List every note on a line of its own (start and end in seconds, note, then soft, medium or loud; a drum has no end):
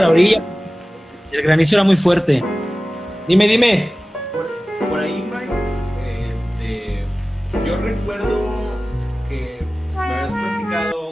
0.02 2.38 F#3 medium
0.02 2.39 A#3 medium
0.02 2.40 C#4 medium
0.02 2.40 F4 medium
0.07 2.41 G#4 medium
2.41 4.77 G#2 medium
2.41 4.77 F#3 medium
2.41 4.78 B3 medium
2.41 4.78 C#4 medium
2.41 4.79 D#4 medium
2.46 4.12 G#4 medium
4.15 4.33 C#5 medium
4.34 4.48 B4 medium
4.48 4.67 A#4 medium
4.67 5.00 G#4 medium
4.80 5.50 G3 medium
4.80 5.50 B3 medium
4.80 5.50 D4 medium
4.80 5.50 F#4 medium
4.80 5.51 A4 medium
5.47 7.49 F#3 medium
5.47 7.50 A#3 medium
5.47 7.51 C#4 medium
5.47 7.51 F4 medium
5.51 6.16 F#1 medium
5.51 7.52 G#4 medium
6.19 6.70 A#1 medium
6.73 muted fingered electric bass stroke soft
6.87 7.52 F#1 medium
7.53 8.06 G1 medium
7.53 8.22 G3 medium
7.53 8.20 A#3 medium
7.53 8.23 C#4 medium
7.53 8.23 E4 medium
7.53 8.24 A4 medium
8.10 muted fingered electric bass stroke soft
8.20 8.88 G#1 medium
8.20 10.90 G#3 medium
8.20 8.30 A#3 soft
8.20 10.92 D#4 medium
8.20 10.92 F#4 medium
8.25 10.92 B3 medium
8.25 10.92 A#4 medium
8.92 9.43 B1 medium
9.45 muted fingered electric bass stroke soft
9.60 10.25 D#2 medium
9.95 10.31 F#4 medium
10.28 10.92 G#2 medium
10.28 10.65 A#4 medium
10.63 10.92 G#4 medium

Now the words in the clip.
la orilla. El granizo era muy fuerte. Dime, dime. Por, por ahí, Mike, este, yo recuerdo que me habías platicado,